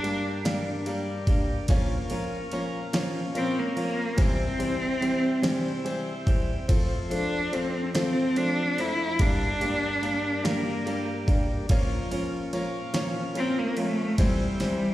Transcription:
Already playing: G2 G3 A#3 D4
0.03 G3 A#3 D4 G4, ride
0.45 G2 D3 G3 A#3 D4 G4, snare, ride
0.86 G3 A#3 D4 G4, ride
1.27 G3 A#3 D4 G4, kick, ride
1.68 A#2 F3 A#3 C#4 F4 A#4, kick, ride
2.10 F3 A#3 C#4 F4 A#4, ride
2.52 F3 A#3 C#4 F4 A#4, ride
2.93 A#2 F3 A#3 C#4 F4 A#4, snare, ride
3.34 F3 A#3 C4 C#4 F4 A#4, ride
3.59 A#3
3.76 F3 A#3 C#4 F4 A#4, ride
4.17 C3 E3 G3 C4 E4 G4, kick, ride
4.21 C4
4.59 E3 G3 C4 E4 G4, ride
5.01 E3 G3 C4 E4 G4, ride
5.42 C3 E3 G3 C4 E4 G4, snare, ride
5.84 E3 G3 C4 E4 G4, ride
6.26 E3 G3 C4 E4 G4, kick, ride
6.68 F2 F3 A3 C4 F4 A4, kick, ride
7.10 F3 A3 C4 D4 F4 A4, ride
7.52 F3 A3 C4 F4 A4, ride
7.94 F3 A3 C4 F4 A4, snare, ride
8.36 F3 A3 C4 D4 F4 A4, ride
8.78 F3 A3 C4 E4 A4, ride
9.19 G2 D3 G3 A#3 D4 G4, kick, ride
9.60 G3 A#3 D4 G4, ride
10.02 G3 A#3 D4 G4, ride
10.44 G2 D3 G3 A#3 D4 G4, snare, ride
10.86 G3 A#3 D4 G4, ride
11.28 G3 A#3 D4 G4, kick, ride
11.69 A#2 F3 A#3 C#4 F4 A#4, kick, ride
12.11 F3 A#3 C#4 F4 A#4, ride
12.53 F3 A#3 C#4 F4 A#4, ride
12.94 A#2 F3 A#3 C#4 F4 A#4, snare, ride
13.35 F3 A#3 C4 C#4 F4 A#4, ride
13.59 A#3
13.77 F3 A3 A#3 C#4 F4, ride
14.18 C3 E3 G3 C4 E4 G4, kick, snare, ride
14.60 E3 G3 C4 E4 G4, snare, ride

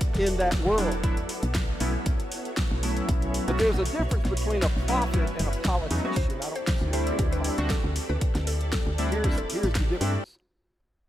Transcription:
Already playing: B3 E4 F#4 A4 D5
0.01 kick, closed hi-hat
0.14 E1, snare, closed hi-hat
0.26 open hi-hat
0.40 closed hi-hat
0.52 kick, snare, closed hi-hat
0.66 E1
0.78 F#3 A3 B3 D4 E4, open hi-hat
0.92 closed hi-hat
1.03 F#3 A3 B3 D4 E4, kick, closed hi-hat
1.17 E2, closed hi-hat
1.29 open hi-hat
1.43 B1, closed hi-hat
1.55 kick, snare, closed hi-hat
1.80 B1 F#3 A3 B3 C#4 E4 F#4 C#5, open hi-hat
2.06 B1, kick, closed hi-hat
2.20 closed hi-hat
2.32 open hi-hat
2.45 closed hi-hat
2.57 kick, snare, closed hi-hat
2.71 B1
2.83 F#3 A3 B3 C#4 E4, open hi-hat
2.97 closed hi-hat
3.09 B1, kick, closed hi-hat
3.22 closed hi-hat
3.34 open hi-hat
3.48 B1 F#3 A3 B3 C#4 F#4, closed hi-hat
3.60 kick, snare, closed hi-hat
3.74 B1
3.85 B4, open hi-hat
3.99 B1
4.11 kick, closed hi-hat
4.25 B1, snare, closed hi-hat
4.37 open hi-hat
4.50 closed hi-hat
4.62 kick, snare, closed hi-hat
4.76 B1
4.88 F#3 A3 B3 C#4 E4, open hi-hat
5.02 closed hi-hat
5.13 F#3 A3 B3 C#4 E4, kick, closed hi-hat
5.27 F#1, closed hi-hat
5.39 F#1, open hi-hat
5.53 closed hi-hat
5.65 B1, kick, snare, closed hi-hat
5.90 E2 F#3 A3 B3 C#4 D#4, open hi-hat
6.04 F#3 A3 B3 C#4 F#4
6.16 D2 C4 G4 A4 C5 D5, kick, closed hi-hat
6.30 closed hi-hat
6.42 open hi-hat
6.55 C5, closed hi-hat
6.67 kick, snare, closed hi-hat
6.81 D2
6.93 G3 A3 C4 D4 E4 C5, open hi-hat
7.07 closed hi-hat
7.19 D2, kick, closed hi-hat
7.33 B4, closed hi-hat
7.44 open hi-hat
7.58 D2 G3 A3 C4 D4 F#4, closed hi-hat
7.70 A4, kick, snare, closed hi-hat
7.84 D2
7.96 open hi-hat
8.09 D2 B4
8.21 kick, closed hi-hat
8.35 D2, snare, closed hi-hat
8.47 A4, open hi-hat
8.61 closed hi-hat
8.73 A4, kick, snare, closed hi-hat
8.86 D2
8.98 G3 A3 C4 D4 E4, open hi-hat
9.12 closed hi-hat
9.24 G3 A3 C4 D4 E4, kick, closed hi-hat
9.38 D1 A4, closed hi-hat
9.50 open hi-hat
9.63 A1, closed hi-hat
9.75 kick, snare, closed hi-hat
10.01 G2 G3 A3 C4 D4 E4, open hi-hat

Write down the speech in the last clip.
in that world. But there's a difference between a prophet and a politician. I don't consider Terry a politician. Here's, here's the difference